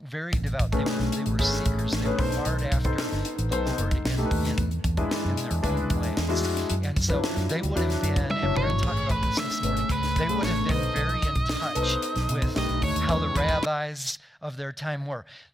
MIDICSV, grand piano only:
0, 0, Header, 1, 2, 480
1, 0, Start_track
1, 0, Key_signature, 3, "major"
1, 0, Tempo, 531444
1, 296, Time_signature, 4, 2, 24, 8
1, 12332, End_track
2, 0, Start_track
2, 0, Title_t, "Grand piano"
2, 0, Program_c, 0, 0
2, 480, Control_c, 0, 64, 127
2, 651, Note_on_c, 0, 57, 82
2, 652, Note_on_c, 0, 61, 79
2, 657, Note_on_c, 0, 68, 77
2, 661, Note_on_c, 0, 71, 93
2, 1121, Note_off_c, 0, 57, 0
2, 1122, Note_off_c, 0, 61, 0
2, 1124, Note_off_c, 0, 68, 0
2, 1126, Note_off_c, 0, 71, 0
2, 1254, Note_on_c, 0, 57, 87
2, 1257, Note_on_c, 0, 61, 83
2, 1260, Note_on_c, 0, 68, 81
2, 1266, Note_on_c, 0, 71, 100
2, 1722, Note_off_c, 0, 57, 0
2, 1724, Note_off_c, 0, 61, 0
2, 1726, Note_off_c, 0, 68, 0
2, 1728, Note_off_c, 0, 71, 0
2, 1846, Note_on_c, 0, 57, 82
2, 1850, Note_on_c, 0, 61, 83
2, 1854, Note_on_c, 0, 68, 81
2, 1860, Note_on_c, 0, 71, 95
2, 1968, Note_on_c, 0, 59, 81
2, 1970, Note_off_c, 0, 57, 0
2, 1970, Note_on_c, 0, 63, 75
2, 1972, Note_off_c, 0, 61, 0
2, 1975, Note_off_c, 0, 68, 0
2, 1976, Note_on_c, 0, 69, 71
2, 1977, Note_off_c, 0, 71, 0
2, 1980, Note_on_c, 0, 72, 93
2, 1987, Control_c, 0, 64, 0
2, 2150, Control_c, 0, 64, 127
2, 2451, Note_off_c, 0, 59, 0
2, 2452, Note_off_c, 0, 63, 0
2, 2455, Note_off_c, 0, 69, 0
2, 2457, Note_off_c, 0, 72, 0
2, 2568, Note_on_c, 0, 59, 78
2, 2569, Note_on_c, 0, 63, 70
2, 2575, Note_on_c, 0, 69, 75
2, 2578, Note_on_c, 0, 72, 85
2, 3039, Note_off_c, 0, 59, 0
2, 3040, Note_off_c, 0, 63, 0
2, 3043, Note_off_c, 0, 69, 0
2, 3044, Note_off_c, 0, 72, 0
2, 3172, Note_on_c, 0, 59, 81
2, 3175, Note_on_c, 0, 63, 73
2, 3179, Note_on_c, 0, 69, 74
2, 3184, Note_on_c, 0, 72, 94
2, 3641, Note_off_c, 0, 59, 0
2, 3643, Note_off_c, 0, 63, 0
2, 3645, Note_off_c, 0, 69, 0
2, 3647, Note_off_c, 0, 72, 0
2, 3666, Control_c, 0, 64, 0
2, 3769, Note_on_c, 0, 57, 76
2, 3776, Note_on_c, 0, 63, 68
2, 3779, Note_on_c, 0, 67, 68
2, 3781, Note_on_c, 0, 69, 71
2, 3824, Control_c, 0, 64, 127
2, 3835, Note_off_c, 0, 69, 0
2, 3839, Note_on_c, 0, 71, 91
2, 4132, Note_off_c, 0, 57, 0
2, 4135, Note_off_c, 0, 63, 0
2, 4136, Note_off_c, 0, 67, 0
2, 4144, Control_c, 0, 64, 0
2, 4166, Note_off_c, 0, 71, 0
2, 4300, Control_c, 0, 64, 127
2, 4492, Note_on_c, 0, 56, 88
2, 4493, Note_on_c, 0, 62, 82
2, 4498, Note_on_c, 0, 64, 80
2, 4500, Note_on_c, 0, 71, 97
2, 4961, Note_off_c, 0, 56, 0
2, 4961, Note_off_c, 0, 62, 0
2, 4964, Note_off_c, 0, 64, 0
2, 4965, Note_off_c, 0, 71, 0
2, 5081, Note_on_c, 0, 56, 91
2, 5084, Note_on_c, 0, 62, 90
2, 5089, Note_on_c, 0, 64, 80
2, 5092, Note_on_c, 0, 71, 102
2, 5555, Note_off_c, 0, 56, 0
2, 5557, Note_off_c, 0, 62, 0
2, 5559, Note_off_c, 0, 64, 0
2, 5561, Note_off_c, 0, 71, 0
2, 5676, Note_on_c, 0, 56, 87
2, 5681, Note_on_c, 0, 62, 78
2, 5685, Note_on_c, 0, 64, 82
2, 5689, Note_on_c, 0, 66, 94
2, 6045, Note_off_c, 0, 56, 0
2, 6047, Note_off_c, 0, 62, 0
2, 6049, Note_off_c, 0, 64, 0
2, 6051, Note_off_c, 0, 66, 0
2, 6065, Control_c, 0, 64, 0
2, 6201, Control_c, 0, 64, 127
2, 6398, Note_on_c, 0, 53, 63
2, 6405, Note_on_c, 0, 62, 72
2, 6405, Note_on_c, 0, 64, 70
2, 6410, Note_on_c, 0, 71, 85
2, 6456, Note_on_c, 0, 54, 76
2, 6463, Note_off_c, 0, 53, 0
2, 6877, Note_off_c, 0, 62, 0
2, 6878, Note_off_c, 0, 64, 0
2, 6880, Note_off_c, 0, 71, 0
2, 6903, Note_off_c, 0, 54, 0
2, 7003, Note_on_c, 0, 54, 78
2, 7004, Note_on_c, 0, 62, 81
2, 7008, Note_on_c, 0, 64, 73
2, 7011, Note_on_c, 0, 71, 91
2, 7477, Note_off_c, 0, 54, 0
2, 7477, Note_off_c, 0, 62, 0
2, 7479, Note_off_c, 0, 64, 0
2, 7481, Note_off_c, 0, 71, 0
2, 7604, Note_on_c, 0, 54, 75
2, 7609, Note_on_c, 0, 62, 69
2, 7612, Note_on_c, 0, 64, 65
2, 7614, Note_on_c, 0, 73, 83
2, 7968, Note_on_c, 0, 57, 64
2, 7968, Note_on_c, 0, 61, 59
2, 7969, Note_off_c, 0, 54, 0
2, 7972, Note_off_c, 0, 62, 0
2, 7972, Note_on_c, 0, 68, 56
2, 7974, Note_off_c, 0, 64, 0
2, 7974, Note_off_c, 0, 73, 0
2, 7977, Note_on_c, 0, 71, 70
2, 7988, Control_c, 0, 64, 0
2, 8122, Control_c, 0, 64, 127
2, 8533, Note_off_c, 0, 57, 0
2, 8533, Note_off_c, 0, 61, 0
2, 8536, Note_off_c, 0, 68, 0
2, 8538, Note_off_c, 0, 71, 0
2, 8692, Note_on_c, 0, 57, 61
2, 8697, Note_on_c, 0, 61, 54
2, 8700, Note_on_c, 0, 68, 52
2, 8703, Note_on_c, 0, 71, 63
2, 9162, Note_off_c, 0, 57, 0
2, 9165, Note_off_c, 0, 61, 0
2, 9166, Note_off_c, 0, 68, 0
2, 9168, Note_off_c, 0, 71, 0
2, 9290, Note_on_c, 0, 57, 67
2, 9295, Note_on_c, 0, 61, 61
2, 9298, Note_on_c, 0, 68, 62
2, 9301, Note_on_c, 0, 69, 59
2, 9356, Note_off_c, 0, 69, 0
2, 9361, Note_on_c, 0, 71, 73
2, 9644, Note_off_c, 0, 71, 0
2, 9649, Note_on_c, 0, 59, 67
2, 9652, Note_on_c, 0, 63, 64
2, 9653, Note_off_c, 0, 57, 0
2, 9654, Note_on_c, 0, 69, 66
2, 9656, Note_off_c, 0, 61, 0
2, 9658, Note_off_c, 0, 68, 0
2, 9658, Note_on_c, 0, 71, 64
2, 9666, Control_c, 0, 64, 0
2, 9715, Note_off_c, 0, 71, 0
2, 9715, Note_on_c, 0, 72, 74
2, 9815, Control_c, 0, 64, 127
2, 10422, Note_off_c, 0, 59, 0
2, 10423, Note_off_c, 0, 63, 0
2, 10425, Note_off_c, 0, 69, 0
2, 10455, Note_off_c, 0, 72, 0
2, 10612, Note_on_c, 0, 59, 82
2, 10614, Note_on_c, 0, 63, 73
2, 10619, Note_on_c, 0, 69, 79
2, 10621, Note_on_c, 0, 71, 77
2, 10677, Note_off_c, 0, 71, 0
2, 10680, Note_on_c, 0, 72, 85
2, 11084, Note_off_c, 0, 59, 0
2, 11085, Note_off_c, 0, 63, 0
2, 11087, Note_off_c, 0, 69, 0
2, 11118, Note_off_c, 0, 72, 0
2, 11213, Note_on_c, 0, 59, 62
2, 11216, Note_on_c, 0, 63, 54
2, 11219, Note_on_c, 0, 69, 53
2, 11225, Note_on_c, 0, 72, 63
2, 11326, Note_off_c, 0, 63, 0
2, 11335, Note_on_c, 0, 57, 78
2, 11336, Note_off_c, 0, 59, 0
2, 11339, Note_off_c, 0, 69, 0
2, 11339, Note_on_c, 0, 63, 71
2, 11342, Note_off_c, 0, 72, 0
2, 11342, Note_on_c, 0, 67, 69
2, 11346, Note_on_c, 0, 70, 64
2, 11350, Control_c, 0, 64, 0
2, 11400, Note_off_c, 0, 70, 0
2, 11404, Note_on_c, 0, 71, 84
2, 11517, Control_c, 0, 64, 127
2, 11721, Note_off_c, 0, 57, 0
2, 11724, Note_off_c, 0, 63, 0
2, 11725, Note_off_c, 0, 67, 0
2, 11756, Note_off_c, 0, 71, 0
2, 11819, Note_on_c, 0, 56, 68
2, 11822, Note_on_c, 0, 62, 58
2, 11826, Note_on_c, 0, 64, 61
2, 11831, Note_on_c, 0, 71, 67
2, 11832, Control_c, 0, 64, 0
2, 11999, Control_c, 0, 64, 127
2, 12332, Note_off_c, 0, 56, 0
2, 12332, Note_off_c, 0, 62, 0
2, 12332, Note_off_c, 0, 64, 0
2, 12332, Note_off_c, 0, 71, 0
2, 12332, End_track
0, 0, End_of_file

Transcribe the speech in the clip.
very devout. They were, they were seekers. They were hard after the Lord in, in, in their own ways. And so they would have been, and we're going to talk about this this morning, they would have been very in touch with how the rabbis of their time were